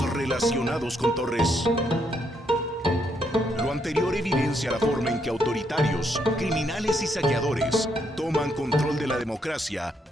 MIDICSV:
0, 0, Header, 1, 2, 480
1, 0, Start_track
1, 0, Tempo, 730816
1, 1869, Time_signature, 4, 2, 24, 8
1, 3787, Tempo, 740741
1, 6020, End_track
2, 0, Start_track
2, 0, Title_t, "Harpsichord"
2, 0, Program_c, 0, 6
2, 0, Note_on_c, 0, 40, 53
2, 0, Note_on_c, 0, 82, 65
2, 95, Note_off_c, 0, 40, 0
2, 196, Note_off_c, 0, 82, 0
2, 200, Note_on_c, 0, 72, 45
2, 278, Note_on_c, 0, 58, 40
2, 439, Note_on_c, 0, 79, 44
2, 443, Note_off_c, 0, 58, 0
2, 448, Note_off_c, 0, 72, 0
2, 682, Note_on_c, 0, 70, 47
2, 688, Note_off_c, 0, 79, 0
2, 915, Note_on_c, 0, 40, 49
2, 916, Note_on_c, 0, 82, 50
2, 929, Note_off_c, 0, 70, 0
2, 1069, Note_off_c, 0, 40, 0
2, 1088, Note_on_c, 0, 58, 45
2, 1166, Note_off_c, 0, 82, 0
2, 1167, Note_on_c, 0, 72, 45
2, 1248, Note_off_c, 0, 58, 0
2, 1255, Note_on_c, 0, 52, 43
2, 1399, Note_on_c, 0, 79, 45
2, 1411, Note_off_c, 0, 52, 0
2, 1411, Note_off_c, 0, 72, 0
2, 1636, Note_on_c, 0, 70, 46
2, 1646, Note_off_c, 0, 79, 0
2, 1871, Note_on_c, 0, 81, 70
2, 1872, Note_off_c, 0, 70, 0
2, 1877, Note_on_c, 0, 41, 58
2, 2028, Note_off_c, 0, 41, 0
2, 2113, Note_on_c, 0, 72, 48
2, 2121, Note_off_c, 0, 81, 0
2, 2197, Note_on_c, 0, 57, 45
2, 2358, Note_on_c, 0, 77, 48
2, 2359, Note_off_c, 0, 57, 0
2, 2361, Note_off_c, 0, 72, 0
2, 2603, Note_off_c, 0, 77, 0
2, 2604, Note_on_c, 0, 69, 53
2, 2837, Note_on_c, 0, 81, 55
2, 2841, Note_on_c, 0, 48, 48
2, 2848, Note_off_c, 0, 69, 0
2, 3003, Note_off_c, 0, 48, 0
2, 3086, Note_off_c, 0, 81, 0
2, 3091, Note_on_c, 0, 72, 49
2, 3166, Note_on_c, 0, 57, 44
2, 3325, Note_off_c, 0, 57, 0
2, 3328, Note_on_c, 0, 77, 50
2, 3332, Note_off_c, 0, 72, 0
2, 3549, Note_on_c, 0, 69, 46
2, 3570, Note_off_c, 0, 77, 0
2, 3789, Note_off_c, 0, 69, 0
2, 3795, Note_on_c, 0, 81, 76
2, 3799, Note_on_c, 0, 50, 60
2, 3947, Note_off_c, 0, 50, 0
2, 4038, Note_on_c, 0, 74, 47
2, 4042, Note_off_c, 0, 81, 0
2, 4107, Note_on_c, 0, 57, 45
2, 4274, Note_on_c, 0, 77, 50
2, 4275, Note_off_c, 0, 57, 0
2, 4285, Note_off_c, 0, 74, 0
2, 4510, Note_on_c, 0, 69, 50
2, 4522, Note_off_c, 0, 77, 0
2, 4739, Note_on_c, 0, 49, 60
2, 4745, Note_off_c, 0, 69, 0
2, 4745, Note_on_c, 0, 81, 70
2, 4895, Note_off_c, 0, 49, 0
2, 4984, Note_on_c, 0, 76, 53
2, 4994, Note_off_c, 0, 81, 0
2, 5062, Note_on_c, 0, 57, 44
2, 5210, Note_on_c, 0, 79, 48
2, 5228, Note_off_c, 0, 57, 0
2, 5233, Note_off_c, 0, 76, 0
2, 5459, Note_on_c, 0, 69, 48
2, 5466, Note_off_c, 0, 79, 0
2, 5700, Note_off_c, 0, 69, 0
2, 5701, Note_on_c, 0, 81, 73
2, 5708, Note_on_c, 0, 50, 56
2, 5862, Note_off_c, 0, 50, 0
2, 5949, Note_on_c, 0, 74, 49
2, 5957, Note_off_c, 0, 81, 0
2, 6020, Note_off_c, 0, 74, 0
2, 6020, End_track
0, 0, End_of_file